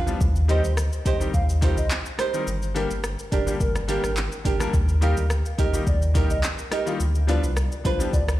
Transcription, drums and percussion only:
0.08 shaker
0.21 kick, shaker
0.36 shaker
0.49 closed hi-hat, shaker
0.64 shaker
0.77 cross-stick, shaker
0.93 shaker
1.06 kick, closed hi-hat, shaker
1.21 shaker
1.34 kick, shaker
1.49 shaker
1.62 kick, closed hi-hat, shaker
1.77 shaker
1.91 clap, shaker
2.06 shaker
2.19 cross-stick, closed hi-hat, shaker
2.34 shaker
2.47 shaker
2.62 shaker
2.76 closed hi-hat, shaker
2.91 shaker
3.04 cross-stick, shaker
3.19 shaker
3.32 kick, closed hi-hat, shaker
3.47 shaker
3.60 kick, shaker
3.76 cross-stick, shaker
3.89 closed hi-hat, shaker
4.04 cross-stick, shaker
4.17 clap, shaker
4.32 shaker
4.45 kick, closed hi-hat, shaker
4.60 cross-stick, shaker
4.74 kick, shaker
4.89 shaker
5.02 closed hi-hat, shaker
5.17 shaker
5.30 cross-stick, shaker
5.46 shaker
5.59 kick, closed hi-hat, shaker
5.74 shaker
5.87 kick, shaker
6.02 shaker
6.15 kick, closed hi-hat, shaker
6.30 shaker
6.43 clap, shaker
6.59 shaker
6.72 cross-stick, closed hi-hat, shaker
6.87 shaker
7.00 shaker
7.15 shaker
7.29 closed hi-hat, shaker
7.44 shaker
7.57 cross-stick, shaker
7.72 shaker
7.85 kick, closed hi-hat, shaker
8.00 shaker
8.13 kick, shaker
8.28 cross-stick, shaker

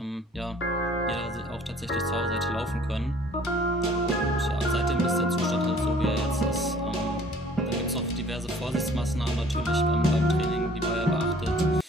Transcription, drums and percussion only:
3.45 ride
3.83 snare, hi-hat pedal, ride
4.08 snare, ride
4.61 snare, hi-hat pedal, ride
4.87 ride
4.99 ride
5.38 snare, hi-hat pedal, ride
5.64 ride
5.77 ride
6.17 snare, hi-hat pedal, ride
6.42 ride
6.56 ride
6.93 snare, hi-hat pedal, ride
7.19 ride
7.33 ride
7.72 snare, hi-hat pedal, ride
7.98 ride
8.10 ride
8.48 snare, hi-hat pedal, ride
8.88 ride
9.27 snare, hi-hat pedal, ride
9.52 ride
9.65 ride
10.04 snare, hi-hat pedal, ride
10.30 ride
10.43 ride
10.82 snare, hi-hat pedal, ride
11.21 ride
11.46 kick, ride
11.59 hi-hat pedal

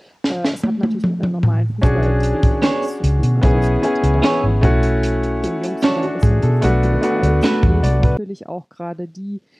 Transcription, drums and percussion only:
0.24 snare
0.44 snare
0.63 high tom
0.83 high tom
1.04 mid tom
1.23 mid tom
1.43 floor tom
1.83 kick, closed hi-hat
2.03 closed hi-hat
2.23 closed hi-hat
2.43 kick, closed hi-hat
2.63 snare, closed hi-hat
3.04 closed hi-hat
3.23 closed hi-hat
3.43 kick, closed hi-hat
3.63 closed hi-hat
3.83 closed hi-hat
4.04 closed hi-hat
4.23 snare, closed hi-hat
4.63 kick, closed hi-hat
4.83 closed hi-hat
5.03 closed hi-hat
5.23 closed hi-hat
5.44 closed hi-hat
5.63 closed hi-hat
5.83 snare, closed hi-hat
6.03 closed hi-hat
6.23 kick, closed hi-hat
6.42 closed hi-hat
6.62 closed hi-hat
6.83 closed hi-hat
7.03 closed hi-hat
7.23 closed hi-hat
7.44 snare, closed hi-hat
7.63 kick, closed hi-hat
7.84 closed hi-hat
8.03 kick, closed hi-hat

